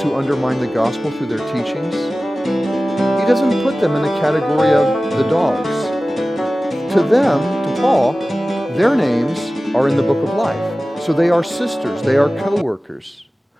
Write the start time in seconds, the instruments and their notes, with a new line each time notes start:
Already playing: bassoon G2
0.05 steel-string acoustic guitar D4 G4 B4
0.16 bassoon E2
0.22 steel-string acoustic guitar D4 G4 B4
0.31 bassoon D2, steel-string acoustic guitar D3 A3 D4 E4 A4
0.49 steel-string acoustic guitar A3 D4 E4 A4
0.59 steel-string acoustic guitar D4 E4 A4
0.75 steel-string acoustic guitar D4 E4 A4
0.84 steel-string acoustic guitar D3 A3 D4 E4 A4
1.04 steel-string acoustic guitar A3 D4 E4 A4
1.12 steel-string acoustic guitar D4 E4 A4
1.29 steel-string acoustic guitar D4 E4 A4
1.37 steel-string acoustic guitar D3 A3 D4 F#4 A4, bassoon A3
1.57 bassoon F#3, steel-string acoustic guitar A3 D4 F#4 A4
1.65 steel-string acoustic guitar D4 F#4 A4
1.76 bassoon E3
1.83 steel-string acoustic guitar D4 F#4 A4
1.92 steel-string acoustic guitar D3 A3 D4 F#4 A4, bassoon E3
2.10 bassoon F#3, steel-string acoustic guitar A3 D4 F#4 A4
2.19 bassoon G3, steel-string acoustic guitar D4 F#4 A4
2.35 bassoon F#3, steel-string acoustic guitar D4 F#4 A4
2.44 steel-string acoustic guitar C3 E3 G3 C4 E4 A4, bassoon E3
2.63 steel-string acoustic guitar G3 C4 E4 A4, bassoon G3
2.72 steel-string acoustic guitar G3 C4 E4 A4
2.88 steel-string acoustic guitar G3 C4 E4 A4
2.97 steel-string acoustic guitar C3 E3 G3 C4 E4 A4, bassoon G3
3.17 steel-string acoustic guitar G3 C4 E4 A4
3.26 steel-string acoustic guitar G3 C4 E4 A4
3.42 steel-string acoustic guitar G3 C4 E4 A4
3.50 steel-string acoustic guitar E3 G3 E4 G4 B4, bassoon E3
3.66 bassoon E3, steel-string acoustic guitar G3
3.70 bassoon D3, steel-string acoustic guitar E4 G4 B4
3.78 steel-string acoustic guitar E4 G4 B4
3.88 bassoon A3
3.95 steel-string acoustic guitar E4 G4 B4
4.04 steel-string acoustic guitar E3 G3 E4 G4 B4, bassoon G3
4.24 steel-string acoustic guitar G3 E4 G4 B4, bassoon A3
4.31 steel-string acoustic guitar E4 G4 B4
4.41 bassoon B3
4.49 steel-string acoustic guitar E4 G4 B4
4.57 steel-string acoustic guitar A2 E3 A3 C4 E4 B4, bassoon C4
4.77 steel-string acoustic guitar A3 C4 E4 B4
4.85 steel-string acoustic guitar A3 C4 E4 B4
4.94 bassoon A3
5.02 steel-string acoustic guitar A3 C4 E4 B4
5.10 steel-string acoustic guitar A2 E3 A3 C4 E4 B4, bassoon A3
5.29 steel-string acoustic guitar A3 C4 E4 B4
5.38 steel-string acoustic guitar A3 C4 E4 B4
5.48 bassoon B3
5.55 steel-string acoustic guitar A3 C4 E4 B4
5.64 steel-string acoustic guitar D3 A3 D4 F#4 A4, bassoon A3
5.83 bassoon F#3, steel-string acoustic guitar A3 D4 F#4 A4
5.91 steel-string acoustic guitar D4 F#4 A4
6.01 bassoon E3
6.08 steel-string acoustic guitar D4 F#4 A4
6.16 steel-string acoustic guitar D3 A3 D4 F#4 A4, bassoon E3
6.36 bassoon F#3, steel-string acoustic guitar A3 D4 F#4 A4
6.45 steel-string acoustic guitar D4 F#4 A4
6.62 steel-string acoustic guitar D4 F#4 A4
6.70 steel-string acoustic guitar C3 E3 G3 C4 E4 A4, bassoon E3
6.88 steel-string acoustic guitar G3 C4 E4 A4, bassoon G3
6.97 steel-string acoustic guitar G3 C4 E4 A4
7.02 bassoon A3
7.13 bassoon G3, steel-string acoustic guitar G3 C4 E4 A4
7.18 bassoon A3
7.23 steel-string acoustic guitar C3 E3 G3 C4 E4 A4, bassoon G3
7.42 steel-string acoustic guitar G3 C4 E4 A4
7.51 steel-string acoustic guitar G3 C4 E4 A4
7.67 steel-string acoustic guitar G3 C4 E4 A4
7.75 steel-string acoustic guitar E3 G3 E4 G4 B4, bassoon B3
7.95 steel-string acoustic guitar G3 E4 G4 B4
8.03 steel-string acoustic guitar E4 G4 B4
8.13 bassoon F#3
8.21 steel-string acoustic guitar E4 G4 B4
8.29 steel-string acoustic guitar E3 G3 E4 G4 B4, bassoon G3
8.48 steel-string acoustic guitar G3 E4 G4 B4
8.57 steel-string acoustic guitar E4 G4 B4
8.65 bassoon E3
8.74 steel-string acoustic guitar E4 G4 B4
8.82 steel-string acoustic guitar D3 E3 A3 D4 E4 A4, bassoon D3
9.02 steel-string acoustic guitar A3 D4 E4 A4
9.11 steel-string acoustic guitar A3 D4 E4 A4
9.28 steel-string acoustic guitar A3 D4 E4 A4
9.36 steel-string acoustic guitar D3 E3 A3 D4 E4 A4
9.55 steel-string acoustic guitar A3 D4 E4 A4
9.65 steel-string acoustic guitar A3 D4 E4 A4
9.81 steel-string acoustic guitar A3 D4 E4 A4
9.89 steel-string acoustic guitar A2 E3 A3 C#4 E4 A4, bassoon E3
10.26 bassoon G3, steel-string acoustic guitar A3 C#4 E4 A4
10.41 steel-string acoustic guitar A2 E3 A3 C#4 E4 A4, bassoon F#3
10.70 bassoon E3
10.78 bassoon C#3, steel-string acoustic guitar A3 C#4 E4 A4
10.94 bassoon D3, steel-string acoustic guitar D3 A3 D4 F#4 A4
11.31 bassoon E3, steel-string acoustic guitar A3 D4 F#4 A4
11.42 bassoon G3
11.48 steel-string acoustic guitar D3 A3 D4 F#4 A4, bassoon F#3
11.85 bassoon A3, steel-string acoustic guitar A3 D4 F#4 A4
11.96 bassoon F#3
12.02 steel-string acoustic guitar A2 E3 A3 C#4 E4 A4, bassoon E3
12.38 bassoon G3, steel-string acoustic guitar A3 C#4 E4 A4
12.50 bassoon G3
12.54 steel-string acoustic guitar A2 E3 A3 C#4 E4 A4, bassoon F#3